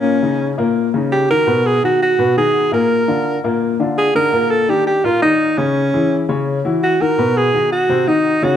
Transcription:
X:1
M:4/4
L:1/8
Q:1/4=168
K:D#phr
V:1 name="Alto saxophone"
C3 z3 =G A- | A G F F2 G2 A- | A3 z3 G A- | A =A =G G ^E D2 C- |
C3 z3 F A- | A G2 F2 _E2 _G |]
V:2 name="Upright piano"
[A,,A,A] [C,CD]2 [A,,A,A]2 [C,CD]2 [D,DF] | [B,,B,B]2 [D,DF]2 [B,,B,B] [D,DF]2 [A,,A,A]- | [A,,A,A] [=D,=D^E]2 [A,,A,A]2 [D,DE]2 [D,D^D] | [A,,A,A]2 [D,=D^D]2 [A,,A,A] [D,D=d]2 [C,Cc]- |
[C,Cc] [E,EG]2 [C,Cc]2 [E,EF]2 [D,DF] | [B,,B,B]2 [D,DF]2 [=C,=C=c] [_E,_E_G]2 [^C,^C^c] |]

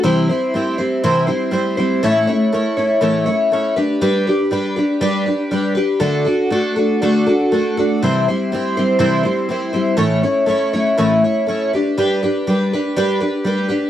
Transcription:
X:1
M:4/4
L:1/8
Q:1/4=121
K:Glyd
V:1 name="Twelve-string acoustic guitar"
[=C,E,G,=CE=c] [G,CEc] [G,CEc] [G,CEc] [C,E,G,CEc] [G,CEc] [G,CEc] [G,CEc] | [A,,E,A,CEc] [A,CEc] [A,CEc] [A,CEc] [A,,E,A,CEc] [A,CEc] [A,CEc] [DGB] | [G,DGB] [DGB] [G,DGB] [DGB] [G,DGB] [DGB] [G,DGB] [DGB] | [D,A,DFA] [DFA] [A,DFA] [DFA] [D,A,DFA] [DFA] [A,DFA] [DFA] |
[=C,E,G,=CE=c] [G,CEc] [G,CEc] [G,CEc] [C,E,G,CEc] [G,CEc] [G,CEc] [G,CEc] | [A,,E,A,CEc] [A,CEc] [A,CEc] [A,CEc] [A,,E,A,CEc] [A,CEc] [A,CEc] [DGB] | [G,DGB] [DGB] [G,DGB] [DGB] [G,DGB] [DGB] [G,DGB] [DGB] |]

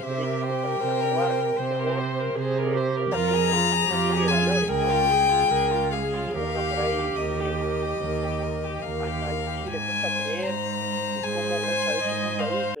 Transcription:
X:1
M:4/4
L:1/16
Q:1/4=76
K:Ab
V:1 name="Violin"
_f2 g8- g2 z4 | b6 a2 g6 f2 | f4 e8 f4 | a4 b4 a6 f2 |]
V:2 name="Violin"
c B c B c B c B c B c B c B c B | F A F A F A F A A F A F A F A F | B G B G B G B G B G B G B G B G | z2 c4 c4 c4 c2 |]
V:3 name="Viola"
G4 B4 c4 A2 G2 | B2 A2 G2 A2 B2 A2 B2 A2 | G12- G2 z2 | z8 A2 c2 e2 c2 |]
V:4 name="Cello" clef=bass
C,4 C,4 C,4 C,4 | F,,4 F,,4 D,,4 D,,4 | E,,4 E,,4 E,,4 E,,4 | A,,4 A,,4 A,,4 A,,4 |]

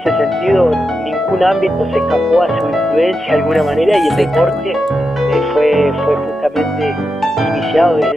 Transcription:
X:1
M:4/4
L:1/8
Q:"Swing" 1/4=148
K:A
V:1 name="Upright piano"
e f2 g f e2 d- | d c B d c e2 f | e f2 g f e2 c- | c B A B A c2 z |
[K:Glyd] f g2 a g f2 e |]
V:2 name="Upright piano" clef=bass
[A,,,A,,]2 [E,,,E,,]2 [A,CE]2 [A,,,A,,]2 | [E,,,E,,]2 [G,B,E]2 [A,,,A,,]2 [A,CE]2 | [F,,,F,,]2 [A,CE]2 [C,,C,]2 [A,CE]2 | [C,,C,]2 [B,C^E]2 [F,,,F,,]2 [A,CF]2 |
[K:Glyd] [G,,,G,,]2 [G,B,D]2 [A,,,A,,]2 [E,_B,C]2 |]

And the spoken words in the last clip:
ese sentido, ningún ámbito se escapó a su influencia de alguna manera y el deporte eh, fue, fue justamente iniciado desde